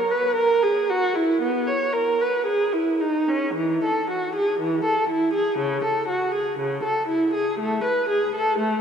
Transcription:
0.00 0.13 A#4 medium
0.11 0.39 B4 medium
0.36 0.64 A#4 medium
0.63 0.91 G#4 medium
0.90 1.18 F#4 medium
1.15 1.44 E4 medium
1.42 1.70 B3 medium
1.68 1.96 C#5 soft
1.93 2.21 A#4 medium
2.21 2.48 B4 soft
2.47 2.74 G#4 medium
2.73 3.01 E4 soft
3.01 3.29 D#4 medium
3.28 3.57 C#4 medium
3.54 3.82 E3 medium
3.85 4.10 A4 medium
4.11 4.36 F#4 soft
4.36 4.61 G#4 soft
4.60 4.85 E3 medium
4.85 5.10 A4 soft
5.10 5.34 E4 medium
5.34 5.59 G#4 medium
5.59 5.84 C#3 medium
5.85 6.10 A4 soft
6.09 6.34 F#4 medium
6.35 6.60 G#4 soft
6.59 6.84 C#3 soft
6.84 7.09 A4 medium
7.08 7.34 E4 medium
7.35 7.60 G#4 medium
7.60 7.85 A3 medium
7.84 8.09 B4 medium
8.09 8.34 G#4 medium
8.36 8.59 A4 medium
8.59 8.81 A3 medium

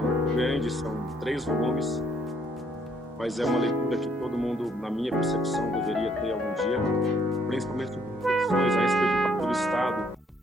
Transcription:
0.00 3.40 D#2 soft
0.00 1.45 D#3 soft
0.00 3.42 B3 soft
0.05 1.47 F#4 soft
0.05 1.47 G#4 soft
0.10 3.45 A#4 soft
1.46 3.43 D#3 soft
1.46 3.43 A#3 soft
1.46 3.43 D#4 soft
1.46 3.44 F#4 soft
1.46 3.44 G#4 soft
3.43 6.81 C#3 soft
3.43 6.81 B3 soft
3.43 6.83 E4 soft
3.47 5.13 G#4 soft
5.11 6.81 E3 soft
5.11 6.82 C#4 soft
5.11 6.81 F#4 soft
5.11 6.82 G#4 soft
5.54 5.80 G#5 soft
5.73 6.04 F#5 soft
5.95 6.36 E5 soft
6.16 6.53 D#5 soft
6.40 6.65 C#5 soft
6.58 6.89 B4 soft
6.77 10.15 G#2 soft
6.77 10.15 D#3 soft
6.83 10.15 B3 soft
6.83 10.15 F#4 soft
8.24 8.50 B4 medium
8.49 10.15 F#3 soft
8.49 10.15 C#4 soft
8.49 9.42 G#4 medium
8.49 10.15 G#4 soft
8.49 10.15 B4 soft
9.40 10.09 D#4 medium

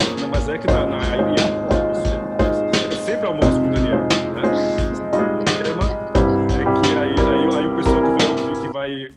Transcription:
0.00 0.64 A#1 medium
0.00 0.64 F2 medium
0.00 0.70 A#3 medium
0.00 0.70 C#4 medium
0.00 0.68 F4 medium
0.00 0.48 G#4 medium
0.00 0.68 C5 medium
0.00 0.70 C#5 medium
0.00 closed hi-hat medium
0.17 snare soft
0.34 kick medium
0.34 closed hi-hat medium
0.68 3.38 G#1 medium
0.68 3.38 D#2 medium
0.68 1.09 G#3 medium
0.68 1.09 D#4 medium
0.68 1.10 F4 medium
0.68 1.09 C5 medium
0.68 kick medium
0.68 closed hi-hat medium
1.02 kick medium
1.02 closed hi-hat medium
1.19 1.61 G#3 medium
1.19 1.61 D#4 medium
1.19 1.61 F4 medium
1.19 1.61 C5 medium
1.37 snare medium
1.37 closed hi-hat medium
1.70 2.26 G#3 medium
1.70 2.26 D#4 medium
1.70 2.26 F4 medium
1.70 2.26 C5 medium
1.70 kick medium
1.70 closed hi-hat medium
2.05 kick medium
2.05 closed hi-hat medium
2.39 3.22 G#3 medium
2.39 3.22 D#4 medium
2.39 3.22 F4 medium
2.39 3.22 C5 medium
2.39 kick medium
2.39 closed hi-hat medium
2.73 snare medium
2.73 closed hi-hat medium
2.90 snare soft
3.08 closed hi-hat medium
3.41 6.11 F2 medium
3.41 6.11 C3 medium
3.41 3.83 G#3 medium
3.41 3.83 D#4 medium
3.41 3.83 F4 medium
3.41 3.83 C5 medium
3.41 kick medium
3.41 closed hi-hat medium
3.76 kick medium
3.76 closed hi-hat medium
3.93 4.34 G#3 medium
3.93 4.34 D#4 medium
3.93 4.34 F4 medium
3.93 4.34 C5 medium
4.10 snare medium
4.10 closed hi-hat medium
4.43 4.99 G#3 medium
4.43 4.99 D#4 medium
4.43 4.99 F4 medium
4.43 4.99 C5 medium
4.43 closed hi-hat medium
4.78 kick medium
4.78 closed hi-hat medium
5.13 5.19 G3 medium
5.13 5.95 D#4 medium
5.13 5.95 F4 medium
5.13 5.95 D#5 medium
5.13 closed hi-hat medium
5.19 5.99 G#3 medium
5.47 snare medium
5.47 closed hi-hat medium
5.64 snare soft
5.81 kick medium
5.81 closed hi-hat medium
6.15 8.72 C2 medium
6.15 8.72 G2 medium
6.15 6.56 G3 medium
6.15 6.56 C4 medium
6.15 6.56 E4 medium
6.15 6.56 C5 medium
6.15 kick loud
6.15 closed hi-hat medium
6.49 kick medium
6.49 closed hi-hat medium
6.66 7.07 G3 medium
6.66 7.07 C4 medium
6.66 7.07 E4 medium
6.66 7.08 G4 medium
6.83 snare medium
6.83 closed hi-hat medium
7.17 7.72 G3 medium
7.17 7.73 C4 medium
7.17 7.73 E4 medium
7.17 7.73 A#4 medium
7.17 kick medium
7.17 closed hi-hat medium
7.51 closed hi-hat medium
7.85 8.69 G3 medium
7.85 8.69 C4 medium
7.85 8.69 E4 medium
7.85 8.69 A#4 medium
7.85 8.02 A#5 medium
7.85 kick medium
7.85 closed hi-hat medium
8.03 8.19 G#5 medium
8.19 8.72 E5 medium
8.19 snare medium
8.19 closed hi-hat medium
8.37 snare soft
8.54 closed hi-hat medium

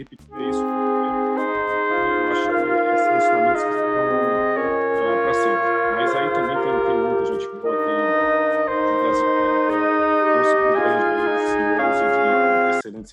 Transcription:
0.29 3.50 G#2 soft
0.29 1.39 C4 soft
0.29 1.33 G#4 soft
0.29 1.38 G#4 medium
1.35 1.93 D#4 soft
1.35 2.52 G#4 soft
1.35 2.51 C5 medium
1.92 3.57 F4 soft
2.50 3.03 A#4 soft
2.50 3.56 F5 medium
3.04 3.53 G#4 soft
3.54 4.57 C3 soft
3.54 4.07 D#4 soft
3.54 4.59 G#4 soft
3.54 4.58 D#5 medium
4.08 4.58 C4 soft
4.55 7.35 A#2 soft
4.55 5.07 C#4 soft
4.55 5.56 A#4 soft
4.55 6.09 C#5 medium
5.06 7.35 F4 soft
5.56 6.07 A#4 soft
6.05 6.54 G#4 soft
6.05 6.54 C5 medium
6.55 7.08 G4 soft
6.55 7.33 A#4 medium
7.09 7.45 G4 soft
7.63 8.70 G2 soft
7.63 8.63 D#4 soft
7.63 8.12 A#4 soft
7.63 8.69 D#5 medium
8.17 9.71 A#4 soft
8.68 11.79 G#2 soft
8.68 10.78 D#4 soft
8.68 9.71 C5 medium
9.69 10.24 G#4 soft
9.69 10.77 D#5 medium
10.22 10.79 G4 soft
10.75 11.29 F4 soft
10.75 11.78 G#4 soft
10.75 11.78 G#5 medium
11.28 11.80 D#4 medium
11.78 12.81 A#2 soft
11.78 12.31 C#4 soft
11.78 12.78 G#4 soft
11.78 12.81 F5 medium
12.29 12.80 C4 soft

